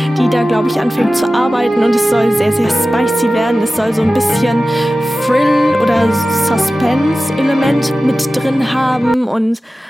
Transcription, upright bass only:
0, 0, Header, 1, 3, 480
1, 0, Start_track
1, 0, Key_signature, -3, "minor"
1, 0, Tempo, 831025
1, 568, Time_signature, 4, 2, 24, 8
1, 5279, End_track
2, 0, Start_track
2, 0, Title_t, "Upright bass"
2, 0, Program_c, 0, 32
2, 0, Note_on_c, 0, 39, 73
2, 542, Note_off_c, 0, 39, 0
2, 567, Note_on_c, 0, 38, 67
2, 1182, Note_off_c, 0, 38, 0
2, 1204, Note_on_c, 0, 36, 58
2, 1351, Note_off_c, 0, 36, 0
2, 1354, Note_on_c, 0, 32, 65
2, 1508, Note_off_c, 0, 32, 0
2, 1521, Note_on_c, 0, 31, 77
2, 2138, Note_off_c, 0, 31, 0
2, 2166, Note_on_c, 0, 39, 59
2, 2313, Note_off_c, 0, 39, 0
2, 2328, Note_on_c, 0, 43, 63
2, 2474, Note_off_c, 0, 43, 0
2, 2484, Note_on_c, 0, 36, 71
2, 3257, Note_off_c, 0, 36, 0
2, 3286, Note_on_c, 0, 43, 65
2, 3435, Note_off_c, 0, 43, 0
2, 3440, Note_on_c, 0, 43, 81
2, 4215, Note_off_c, 0, 43, 0
2, 4403, Note_on_c, 0, 36, 69
2, 5182, Note_off_c, 0, 36, 0
2, 5204, Note_on_c, 0, 34, 57
2, 5279, Note_off_c, 0, 34, 0
2, 5279, End_track
3, 0, Start_track
3, 0, Title_t, "Muted upright bass strokes"
3, 4234, Note_on_c, 9, 29, 39
3, 4291, Note_off_c, 9, 29, 0
3, 5279, End_track
0, 0, End_of_file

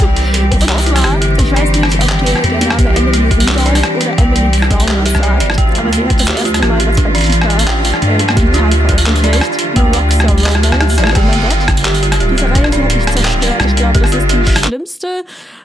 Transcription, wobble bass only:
0, 0, Header, 1, 2, 480
1, 0, Start_track
1, 0, Time_signature, 4, 2, 24, 8
1, 0, Tempo, 348837
1, 20242, End_track
2, 0, Start_track
2, 0, Title_t, "Wobble bass"
2, 0, Program_c, 0, 39
2, 0, Note_on_c, 0, 36, 96
2, 1427, Note_on_c, 0, 31, 81
2, 1448, Note_off_c, 0, 36, 0
2, 3221, Note_off_c, 0, 31, 0
2, 3351, Note_on_c, 0, 40, 97
2, 3818, Note_off_c, 0, 40, 0
2, 3832, Note_on_c, 0, 36, 99
2, 5258, Note_off_c, 0, 36, 0
2, 5753, Note_on_c, 0, 36, 99
2, 7064, Note_off_c, 0, 36, 0
2, 7084, Note_on_c, 0, 36, 102
2, 7436, Note_on_c, 0, 31, 95
2, 7457, Note_off_c, 0, 36, 0
2, 7657, Note_off_c, 0, 31, 0
2, 7675, Note_on_c, 0, 38, 101
2, 9115, Note_on_c, 0, 33, 82
2, 9135, Note_off_c, 0, 38, 0
2, 10904, Note_off_c, 0, 33, 0
2, 11035, Note_on_c, 0, 43, 97
2, 11500, Note_off_c, 0, 43, 0
2, 11514, Note_on_c, 0, 38, 102
2, 12939, Note_off_c, 0, 38, 0
2, 13430, Note_on_c, 0, 38, 101
2, 14742, Note_off_c, 0, 38, 0
2, 14755, Note_on_c, 0, 38, 98
2, 15109, Note_on_c, 0, 33, 96
2, 15130, Note_off_c, 0, 38, 0
2, 15333, Note_off_c, 0, 33, 0
2, 15349, Note_on_c, 0, 31, 98
2, 16793, Note_on_c, 0, 26, 82
2, 16813, Note_off_c, 0, 31, 0
2, 18583, Note_off_c, 0, 26, 0
2, 18712, Note_on_c, 0, 36, 93
2, 19178, Note_off_c, 0, 36, 0
2, 19191, Note_on_c, 0, 31, 100
2, 20242, Note_off_c, 0, 31, 0
2, 20242, End_track
0, 0, End_of_file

